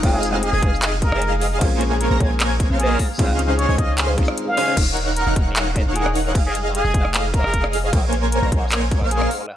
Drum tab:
CC |x-------x-------|x-------x-------|x-------x-------|x-------x-------|
HH |x-x-x-x-x-x-x-o-|x-x-x-x-x-x-x-o-|x-x-x-x-x-x-x-o-|x-x-x-x-x-x-x-o-|
CP |--------x-------|--------x-------|--------x-------|--------x-------|
SD |-----------r----|----------------|-----------r----|-------------r--|
BD |o-----o---o-----|o-----o---o---o-|o-----o---o-----|o-----o---o-----|

CC |x-------x-------|x-------x-------|
HH |x-x-x-x-x-x-x-o-|x-x-x-x-x-x-x-o-|
CP |--------x-------|--------x-------|
SD |-------r---r-r--|-------------r--|
BD |o-----o---o-o---|o-----o---o-----|